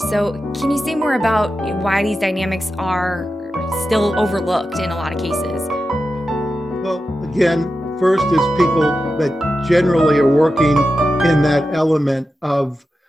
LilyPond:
\new Staff \with { instrumentName = "Grand piano" } { \time 3/4 \key b \minor \tempo 4 = 154 << { <d'' d'''>4. <cis'' cis'''>4 <b' b''>8 | <a' a''>4 <g' g''>2~ | <g' g''>2~ <g' g''>8 r8 | <cis'' cis'''>8 <b' b''>8 <cis'' cis'''>8 <fis'' fis'''>4. |
<e'' e'''>4. <d'' d'''>4 <cis'' cis'''>8 | <b' b''>4 <a' a''>2~ | <a' a''>2~ <a' a''>8 r8 | <cis'' cis'''>8 <b' b''>8 <cis'' cis'''>8 <fis'' fis'''>4. |
<e'' e'''>4. <dis'' dis'''>4. | <d'' d'''>8 <cis'' cis'''>8 <d'' d'''>8 <g'' g'''>4. | } \\ { d,4 <b d' fis'>4 <b d' fis'>4 | e,4 <cis' e'>4 <cis' e'>4 | e,4 <cis' e'>4 <cis' e'>4 | e,4 <ais cis' fis'>4 <ais cis' fis'>4 |
e,4 <ais cis' fis'>4 <ais cis' fis'>4 | d,4 <b fis'>4 <b fis'>4 | d,4 <b fis'>4 <b fis'>4 | cis,4 <ais cis' e'>4 <ais cis' e'>4 |
cis,4 <ais cis' e'>4 <ais cis' e'>4 | b,,4 <fis d' fis'>4 <fis d' fis'>4 | } >> }